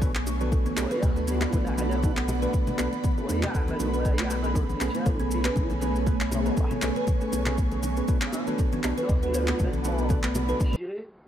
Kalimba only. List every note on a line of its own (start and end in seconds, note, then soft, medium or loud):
0.02 0.14 B3 medium
0.27 0.39 D4 medium
0.41 0.52 B3 medium
0.52 0.59 A4 medium
0.66 0.77 B3 loud
0.91 1.01 B4 medium
1.16 1.22 A3 medium
1.27 1.40 B3 loud
1.53 1.65 B3 medium
1.78 1.90 D4 medium
1.91 2.03 B3 medium
2.03 2.11 A4 medium
2.17 2.28 B3 loud
2.42 2.53 B4 medium
2.67 2.74 A3 medium
2.79 2.91 B3 loud
3.04 3.17 B3 medium
3.29 3.42 D4 medium
3.43 3.54 B3 medium
3.55 3.62 A4 medium
3.68 3.79 B3 loud
3.94 4.04 B4 medium
4.19 4.25 A3 medium
4.30 4.43 B3 loud
4.55 4.68 B3 medium
4.81 4.93 C#4 medium
4.94 5.05 B3 medium
5.06 5.13 A4 medium
5.20 5.31 B3 loud
5.45 5.55 B4 medium
5.70 5.76 A3 medium
5.81 5.94 B3 loud
6.07 6.19 B3 medium
6.32 6.44 C#4 medium
6.46 6.57 B3 medium
6.57 6.65 A4 medium
6.71 6.82 B3 loud
6.96 7.07 B4 medium
7.21 7.28 A3 medium
7.33 7.45 B3 loud
7.58 7.70 B3 medium
7.83 7.96 C#4 medium
7.97 8.07 B3 medium
8.09 8.21 B3 medium
8.34 8.46 D4 medium
8.47 8.58 B3 medium
8.59 8.66 A4 medium
8.73 8.84 B3 loud
8.98 9.08 B4 medium
9.23 9.33 B4 medium
9.34 9.47 B3 loud
9.60 9.72 B3 medium
9.85 9.97 D4 medium
9.99 10.10 B3 medium
10.10 10.17 A4 medium
10.24 10.35 B3 loud
10.49 10.59 B4 medium